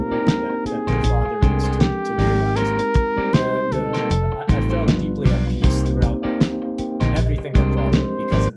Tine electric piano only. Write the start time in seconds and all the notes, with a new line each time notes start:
Already playing: A#3 C4 D#4 G4 C5
0.10 A#3 C4 D4 C5 G5
0.19 D#4
1.42 G#3 C4 D4 A4 G5
1.52 A#4
2.18 G#3 C4 D#4 G4 A#4
3.16 G3 C4 D#4 G4 C5
4.48 G3 C4 D#4 F4 A4
4.86 G3 B3 D4 F4 A#4
4.96 B4
5.62 A#3 C4 D#4 G4 C5
6.22 A#3 C4 D#4 G4
6.26 C5
6.62 F5
6.78 A#4 G5
7.00 G4 D#5
7.53 G#3 C4 D4 G4 A#4
8.31 G#3 C4 D#4 G4 A#4